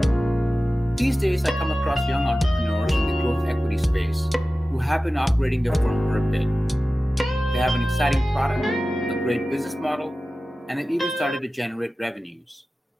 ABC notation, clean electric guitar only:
X:1
M:6/8
L:1/8
Q:3/8=42
K:Bbm
V:1 name="Clean electric guitar"
z3 d f e | d4 z2 | z3 c c A | B4- B c |]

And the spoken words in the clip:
These days, I come across young entrepreneurs in the growth equity space who have been operating their firm for a bit. They have an exciting product, a great business model, and have even started to generate revenues.